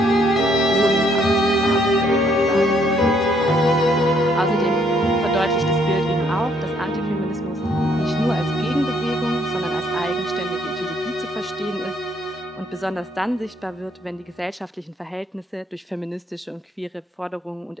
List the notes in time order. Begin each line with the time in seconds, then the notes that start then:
Already playing: D#2 A#2 G4 G#4
0.36 C#4 A#4 E5
0.82 G3
1.21 D#2 D#5
1.65 A#2
2.07 C#4 A#4 C#5
2.53 G3
2.99 D#2 G#4 B4
3.48 D#3 F4
3.97 D#4 G#4
4.46 G#3 A#4
5.02 D#2
5.60 D#3
6.21 D#4 G#4
6.93 G#3
7.62 D#2 F#4 D#5
7.71 D#3
7.77 A#3
7.84 D#4
7.92 F#4
7.99 D#5